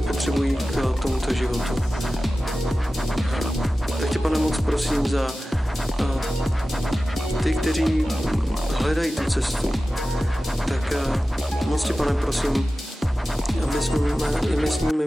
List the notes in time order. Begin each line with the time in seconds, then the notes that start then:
Already playing: A#3 D#4 F#4 A#4
0.03 D#1, closed hi-hat, shaker
0.13 C#2, open hi-hat, ride, shaker
0.26 C#2, cross-stick, closed hi-hat, shaker
0.36 kick, snare, shaker
0.49 cross-stick, closed hi-hat, shaker
0.60 snare, open hi-hat, ride, shaker
0.73 D#1, closed hi-hat, shaker
0.83 D#1, kick, ride, shaker
0.96 cross-stick, closed hi-hat, shaker
1.06 D#1, kick, open hi-hat, ride, shaker
1.20 closed hi-hat, shaker
1.30 D#1, kick, snare, ride, shaker
1.44 closed hi-hat, shaker
1.53 open hi-hat, ride, shaker
1.67 closed hi-hat, shaker
1.77 D#1 C#5, kick, crash, ride, shaker
1.90 shaker
2.01 open hi-hat, ride, shaker
2.14 E1, closed hi-hat, shaker
2.24 kick, snare, shaker
2.37 E1, closed hi-hat, shaker
2.47 A#4, open hi-hat, ride, shaker
2.61 closed hi-hat, shaker
2.71 E1, kick, ride, shaker
2.83 closed hi-hat, shaker
2.94 D#1, open hi-hat, ride, shaker
3.07 closed hi-hat, shaker
3.18 D#2, kick, snare, ride, shaker
3.31 closed hi-hat, shaker
3.41 C#2, open hi-hat, ride, shaker
3.54 D#1, closed hi-hat, shaker
3.64 kick, ride, shaker
3.78 D#1, closed hi-hat, shaker
3.88 C#2, open hi-hat, ride, shaker
4.01 C#2 G#4, closed hi-hat, shaker
4.11 G#4, kick, snare, ride, shaker
4.25 cross-stick, closed hi-hat, shaker
4.35 snare, open hi-hat, ride, shaker
4.48 D#1, closed hi-hat, shaker
4.58 D#1, kick, ride, shaker
4.72 closed hi-hat, shaker
4.82 open hi-hat, ride, shaker
4.95 closed hi-hat, shaker
5.05 kick, snare, shaker
5.18 closed hi-hat, shaker
5.29 open hi-hat, ride, shaker
5.42 closed hi-hat, shaker
5.52 D#1, kick, ride, shaker
5.65 shaker
5.75 open hi-hat, ride, shaker
5.89 E1, closed hi-hat, shaker
5.99 kick, snare, ride, shaker
6.12 E1, closed hi-hat, shaker
6.23 A#4, open hi-hat, ride, shaker
6.36 closed hi-hat, shaker
6.46 E1, kick, ride, shaker
6.59 closed hi-hat, shaker
6.69 D#1, open hi-hat, ride, shaker
6.83 closed hi-hat, shaker
6.93 D#2, kick, snare, ride, shaker
7.06 closed hi-hat, shaker
7.16 C#2 F#4, open hi-hat, ride, shaker
7.29 D#1, closed hi-hat, shaker
7.40 kick, ride, shaker
7.52 D#1, closed hi-hat, shaker
7.63 C#2, open hi-hat, ride, shaker
7.76 C#2, closed hi-hat, shaker
7.86 kick, snare, ride, shaker
8.00 cross-stick, closed hi-hat, shaker
8.10 snare, open hi-hat, ride, shaker
8.23 D#1, closed hi-hat, shaker
8.33 E1, kick, ride, shaker
8.47 E1, closed hi-hat, shaker
8.57 open hi-hat, ride, shaker
8.70 closed hi-hat, shaker
8.80 kick, snare, ride, shaker
8.94 closed hi-hat, shaker
9.04 open hi-hat, ride, shaker
9.17 C#2, closed hi-hat, shaker
9.27 D#1 F#5, kick, ride, shaker
9.41 shaker
9.50 open hi-hat, ride, shaker
9.64 E1, closed hi-hat, shaker
9.74 kick, snare, ride, shaker
9.87 E1, closed hi-hat, shaker
9.97 A#4, open hi-hat, ride, shaker
10.11 closed hi-hat, shaker
10.21 E1, kick, ride, shaker
10.34 closed hi-hat, shaker
10.44 D#1, open hi-hat, ride, shaker
10.57 closed hi-hat, shaker
10.68 D#2, kick, snare, ride, shaker
10.81 closed hi-hat, shaker
10.91 C#2, open hi-hat, ride, shaker
11.04 D#1, closed hi-hat, shaker
11.15 kick, ride, shaker
11.28 D#1, closed hi-hat, shaker
11.38 C#2, open hi-hat, ride, shaker
11.51 C#2 G#4, closed hi-hat, shaker
11.61 G#4, kick, snare, ride, shaker
11.74 cross-stick, closed hi-hat, shaker
11.85 snare, open hi-hat, ride, shaker
11.98 D#1, closed hi-hat, shaker
12.08 D#1, kick, ride, shaker
12.22 closed hi-hat, shaker
12.32 open hi-hat, ride, shaker
12.45 closed hi-hat, shaker
12.55 kick, snare, ride, shaker
12.68 closed hi-hat, shaker
12.79 open hi-hat, ride, shaker
12.92 closed hi-hat, shaker
13.02 D#1, kick, ride, shaker
13.15 shaker
13.26 open hi-hat, ride, shaker
13.39 E1, closed hi-hat, shaker
13.49 kick, snare, ride, shaker
13.62 E1, closed hi-hat, shaker
13.71 A#4, open hi-hat, ride, shaker
13.85 closed hi-hat, shaker
13.96 E1, kick, ride, shaker
14.09 closed hi-hat, shaker
14.19 D#1, open hi-hat, ride, shaker
14.33 closed hi-hat, shaker
14.42 D#2, kick, snare, ride, shaker
14.56 closed hi-hat, shaker
14.66 C#2 F#4, open hi-hat, ride, shaker
14.79 D#1, closed hi-hat, shaker